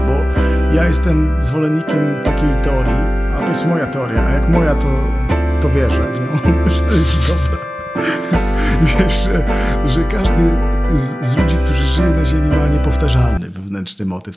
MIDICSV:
0, 0, Header, 1, 4, 480
1, 0, Start_track
1, 0, Tempo, 759494
1, 1431, Time_signature, 4, 2, 24, 8
1, 8452, End_track
2, 0, Start_track
2, 0, Title_t, "Pipe organ"
2, 0, Program_c, 0, 19
2, 0, Note_on_c, 0, 67, 77
2, 0, Note_on_c, 0, 76, 67
2, 0, Note_on_c, 0, 79, 80
2, 1412, Note_off_c, 0, 67, 0
2, 1413, Note_off_c, 0, 76, 0
2, 1432, Note_on_c, 0, 67, 78
2, 1432, Note_on_c, 0, 77, 69
2, 2847, Note_off_c, 0, 79, 0
2, 2858, Note_off_c, 0, 67, 0
2, 2858, Note_off_c, 0, 77, 0
2, 2872, Note_on_c, 0, 85, 73
2, 2873, Note_on_c, 0, 69, 68
2, 2873, Note_on_c, 0, 79, 61
2, 3347, Note_off_c, 0, 79, 0
2, 3347, Note_off_c, 0, 85, 0
2, 3348, Note_off_c, 0, 69, 0
2, 3348, Note_on_c, 0, 86, 80
2, 3349, Note_on_c, 0, 72, 77
2, 3349, Note_on_c, 0, 74, 68
2, 5251, Note_off_c, 0, 72, 0
2, 5251, Note_off_c, 0, 86, 0
2, 5269, Note_on_c, 0, 83, 84
2, 5271, Note_on_c, 0, 67, 71
2, 7165, Note_off_c, 0, 74, 0
2, 7171, Note_off_c, 0, 83, 0
2, 7172, Note_off_c, 0, 67, 0
2, 7190, Note_on_c, 0, 67, 73
2, 7190, Note_on_c, 0, 76, 69
2, 7190, Note_on_c, 0, 79, 84
2, 8452, Note_off_c, 0, 67, 0
2, 8452, Note_off_c, 0, 76, 0
2, 8452, Note_off_c, 0, 79, 0
2, 8452, End_track
3, 0, Start_track
3, 0, Title_t, "Felt piano"
3, 0, Program_c, 1, 0
3, 0, Control_c, 1, 64, 127
3, 0, Note_on_c, 1, 55, 87
3, 0, Note_on_c, 1, 60, 74
3, 0, Note_on_c, 1, 62, 74
3, 0, Note_on_c, 1, 64, 77
3, 0, Note_on_c, 1, 67, 87
3, 0, Note_on_c, 1, 71, 127
3, 178, Note_off_c, 1, 55, 0
3, 180, Note_off_c, 1, 60, 0
3, 182, Note_off_c, 1, 62, 0
3, 184, Note_off_c, 1, 64, 0
3, 187, Note_off_c, 1, 67, 0
3, 222, Note_on_c, 1, 55, 92
3, 227, Note_on_c, 1, 60, 83
3, 231, Note_on_c, 1, 62, 83
3, 236, Note_on_c, 1, 63, 66
3, 240, Note_off_c, 1, 71, 0
3, 240, Note_on_c, 1, 71, 103
3, 277, Note_on_c, 1, 64, 89
3, 281, Note_off_c, 1, 63, 0
3, 1044, Note_off_c, 1, 55, 0
3, 1046, Note_off_c, 1, 60, 0
3, 1048, Note_off_c, 1, 62, 0
3, 1053, Note_off_c, 1, 71, 0
3, 1071, Note_off_c, 1, 64, 0
3, 1182, Note_on_c, 1, 55, 79
3, 1187, Note_on_c, 1, 60, 75
3, 1192, Note_on_c, 1, 62, 74
3, 1195, Note_on_c, 1, 64, 73
3, 1200, Note_on_c, 1, 71, 90
3, 1394, Note_off_c, 1, 55, 0
3, 1396, Note_off_c, 1, 60, 0
3, 1399, Note_off_c, 1, 62, 0
3, 1401, Note_off_c, 1, 64, 0
3, 1403, Note_off_c, 1, 71, 0
3, 1422, Note_on_c, 1, 55, 109
3, 1426, Note_on_c, 1, 60, 103
3, 1430, Note_on_c, 1, 62, 108
3, 1434, Note_on_c, 1, 65, 108
3, 1439, Control_c, 1, 64, 0
3, 1440, Note_on_c, 1, 69, 127
3, 1544, Control_c, 1, 64, 127
3, 1738, Note_off_c, 1, 55, 0
3, 1740, Note_off_c, 1, 60, 0
3, 1742, Note_off_c, 1, 62, 0
3, 1744, Note_off_c, 1, 65, 0
3, 1747, Note_off_c, 1, 69, 0
3, 1801, Note_on_c, 1, 55, 77
3, 1806, Note_on_c, 1, 60, 75
3, 1811, Note_on_c, 1, 62, 72
3, 1814, Note_on_c, 1, 65, 75
3, 1819, Note_on_c, 1, 69, 94
3, 2097, Note_off_c, 1, 55, 0
3, 2100, Note_off_c, 1, 60, 0
3, 2102, Note_off_c, 1, 62, 0
3, 2104, Note_off_c, 1, 65, 0
3, 2107, Note_off_c, 1, 69, 0
3, 2143, Note_on_c, 1, 55, 86
3, 2148, Note_on_c, 1, 59, 66
3, 2151, Note_on_c, 1, 62, 85
3, 2155, Note_on_c, 1, 65, 85
3, 2160, Note_on_c, 1, 69, 103
3, 2188, Note_on_c, 1, 60, 84
3, 2197, Note_off_c, 1, 59, 0
3, 2562, Note_off_c, 1, 55, 0
3, 2566, Note_off_c, 1, 62, 0
3, 2568, Note_off_c, 1, 65, 0
3, 2570, Note_off_c, 1, 69, 0
3, 2584, Note_off_c, 1, 60, 0
3, 2622, Note_on_c, 1, 55, 82
3, 2627, Note_on_c, 1, 60, 72
3, 2631, Note_on_c, 1, 62, 76
3, 2636, Note_on_c, 1, 65, 76
3, 2640, Note_on_c, 1, 69, 91
3, 2853, Note_off_c, 1, 55, 0
3, 2863, Note_on_c, 1, 55, 89
3, 2867, Note_on_c, 1, 59, 83
3, 2869, Note_off_c, 1, 60, 0
3, 2870, Note_off_c, 1, 69, 0
3, 2871, Note_off_c, 1, 62, 0
3, 2872, Note_on_c, 1, 61, 86
3, 2874, Note_off_c, 1, 65, 0
3, 2875, Note_on_c, 1, 64, 81
3, 2880, Note_on_c, 1, 69, 100
3, 2881, Control_c, 1, 64, 0
3, 3005, Control_c, 1, 64, 127
3, 3281, Note_off_c, 1, 55, 0
3, 3283, Note_off_c, 1, 59, 0
3, 3286, Note_off_c, 1, 61, 0
3, 3288, Note_off_c, 1, 64, 0
3, 3290, Note_off_c, 1, 69, 0
3, 3342, Note_on_c, 1, 53, 113
3, 3347, Note_on_c, 1, 60, 104
3, 3352, Note_on_c, 1, 62, 106
3, 3355, Note_on_c, 1, 64, 106
3, 3360, Control_c, 1, 64, 0
3, 3360, Note_on_c, 1, 69, 127
3, 3476, Control_c, 1, 64, 127
3, 3658, Note_off_c, 1, 53, 0
3, 3660, Note_off_c, 1, 60, 0
3, 3663, Note_off_c, 1, 62, 0
3, 3665, Note_off_c, 1, 64, 0
3, 3667, Note_off_c, 1, 69, 0
3, 3724, Note_on_c, 1, 53, 80
3, 3729, Note_on_c, 1, 60, 79
3, 3731, Note_on_c, 1, 62, 71
3, 3737, Note_on_c, 1, 64, 73
3, 3741, Note_on_c, 1, 67, 92
3, 4019, Note_off_c, 1, 53, 0
3, 4021, Note_off_c, 1, 60, 0
3, 4023, Note_off_c, 1, 62, 0
3, 4025, Note_off_c, 1, 64, 0
3, 4027, Note_off_c, 1, 67, 0
3, 4063, Note_on_c, 1, 52, 73
3, 4067, Note_on_c, 1, 60, 83
3, 4071, Note_on_c, 1, 62, 86
3, 4076, Note_on_c, 1, 64, 85
3, 4080, Note_on_c, 1, 69, 95
3, 4104, Note_on_c, 1, 53, 91
3, 4115, Note_off_c, 1, 52, 0
3, 4886, Note_off_c, 1, 60, 0
3, 4888, Note_off_c, 1, 62, 0
3, 4891, Note_off_c, 1, 64, 0
3, 4893, Note_off_c, 1, 69, 0
3, 4905, Note_off_c, 1, 53, 0
3, 5024, Note_on_c, 1, 53, 83
3, 5028, Note_on_c, 1, 60, 74
3, 5034, Note_on_c, 1, 62, 72
3, 5037, Note_on_c, 1, 64, 71
3, 5042, Note_on_c, 1, 69, 92
3, 5235, Note_off_c, 1, 53, 0
3, 5237, Note_off_c, 1, 60, 0
3, 5240, Note_off_c, 1, 62, 0
3, 5242, Note_off_c, 1, 64, 0
3, 5244, Note_off_c, 1, 69, 0
3, 5265, Note_on_c, 1, 55, 119
3, 5268, Note_on_c, 1, 59, 109
3, 5273, Note_on_c, 1, 62, 109
3, 5277, Note_on_c, 1, 65, 110
3, 5279, Control_c, 1, 64, 0
3, 5281, Note_on_c, 1, 69, 127
3, 5387, Control_c, 1, 64, 127
3, 5579, Note_off_c, 1, 55, 0
3, 5581, Note_off_c, 1, 59, 0
3, 5583, Note_off_c, 1, 62, 0
3, 5586, Note_off_c, 1, 65, 0
3, 5587, Note_off_c, 1, 69, 0
3, 5642, Note_on_c, 1, 55, 83
3, 5647, Note_on_c, 1, 59, 80
3, 5651, Note_on_c, 1, 62, 75
3, 5655, Note_on_c, 1, 65, 75
3, 5659, Note_on_c, 1, 69, 94
3, 5938, Note_off_c, 1, 55, 0
3, 5940, Note_off_c, 1, 59, 0
3, 5942, Note_off_c, 1, 62, 0
3, 5944, Note_off_c, 1, 65, 0
3, 5947, Note_off_c, 1, 69, 0
3, 5983, Note_on_c, 1, 55, 88
3, 5988, Note_on_c, 1, 59, 80
3, 5992, Note_on_c, 1, 62, 87
3, 5996, Note_on_c, 1, 65, 84
3, 6000, Note_on_c, 1, 69, 102
3, 6402, Note_off_c, 1, 55, 0
3, 6404, Note_off_c, 1, 59, 0
3, 6406, Note_off_c, 1, 62, 0
3, 6408, Note_off_c, 1, 65, 0
3, 6410, Note_off_c, 1, 69, 0
3, 6464, Note_on_c, 1, 55, 85
3, 6468, Note_on_c, 1, 58, 59
3, 6473, Note_on_c, 1, 62, 76
3, 6477, Note_on_c, 1, 65, 75
3, 6481, Note_on_c, 1, 69, 92
3, 6509, Note_on_c, 1, 59, 75
3, 6518, Note_off_c, 1, 58, 0
3, 6702, Note_off_c, 1, 69, 0
3, 6712, Note_on_c, 1, 69, 69
3, 6844, Note_off_c, 1, 69, 0
3, 6851, Note_on_c, 1, 71, 72
3, 7079, Note_off_c, 1, 71, 0
3, 7089, Note_off_c, 1, 55, 0
3, 7094, Note_off_c, 1, 62, 0
3, 7094, Note_on_c, 1, 74, 63
3, 7096, Note_off_c, 1, 65, 0
3, 7112, Note_off_c, 1, 59, 0
3, 7186, Note_on_c, 1, 55, 114
3, 7191, Note_on_c, 1, 60, 104
3, 7194, Note_on_c, 1, 62, 109
3, 7198, Note_on_c, 1, 64, 108
3, 7200, Control_c, 1, 64, 0
3, 7203, Note_on_c, 1, 71, 127
3, 7318, Control_c, 1, 64, 127
3, 7321, Note_off_c, 1, 74, 0
3, 7500, Note_off_c, 1, 55, 0
3, 7502, Note_off_c, 1, 60, 0
3, 7504, Note_off_c, 1, 62, 0
3, 7506, Note_off_c, 1, 64, 0
3, 7509, Note_off_c, 1, 71, 0
3, 7565, Note_on_c, 1, 55, 83
3, 7570, Note_on_c, 1, 60, 76
3, 7574, Note_on_c, 1, 62, 77
3, 7578, Note_on_c, 1, 64, 80
3, 7583, Note_on_c, 1, 74, 91
3, 7860, Note_off_c, 1, 55, 0
3, 7862, Note_off_c, 1, 60, 0
3, 7864, Note_off_c, 1, 62, 0
3, 7866, Note_off_c, 1, 64, 0
3, 7868, Note_off_c, 1, 74, 0
3, 7904, Note_on_c, 1, 55, 92
3, 7909, Note_on_c, 1, 60, 89
3, 7913, Note_on_c, 1, 62, 85
3, 7918, Note_on_c, 1, 64, 86
3, 7922, Note_on_c, 1, 71, 102
3, 8452, Note_off_c, 1, 55, 0
3, 8452, Note_off_c, 1, 60, 0
3, 8452, Note_off_c, 1, 62, 0
3, 8452, Note_off_c, 1, 64, 0
3, 8452, Note_off_c, 1, 71, 0
3, 8452, End_track
4, 0, Start_track
4, 0, Title_t, "808-style bass"
4, 0, Program_c, 2, 38
4, 0, Note_on_c, 2, 36, 105
4, 208, Note_off_c, 2, 36, 0
4, 234, Note_on_c, 2, 36, 101
4, 928, Note_off_c, 2, 36, 0
4, 1434, Note_on_c, 2, 31, 108
4, 2128, Note_off_c, 2, 31, 0
4, 2635, Note_on_c, 2, 33, 103
4, 3328, Note_off_c, 2, 33, 0
4, 3355, Note_on_c, 2, 38, 102
4, 3814, Note_off_c, 2, 38, 0
4, 4076, Note_on_c, 2, 38, 95
4, 4768, Note_off_c, 2, 38, 0
4, 5275, Note_on_c, 2, 31, 104
4, 6448, Note_off_c, 2, 31, 0
4, 6476, Note_on_c, 2, 31, 104
4, 6935, Note_off_c, 2, 31, 0
4, 7197, Note_on_c, 2, 36, 103
4, 7889, Note_off_c, 2, 36, 0
4, 7914, Note_on_c, 2, 36, 99
4, 8452, Note_off_c, 2, 36, 0
4, 8452, End_track
0, 0, End_of_file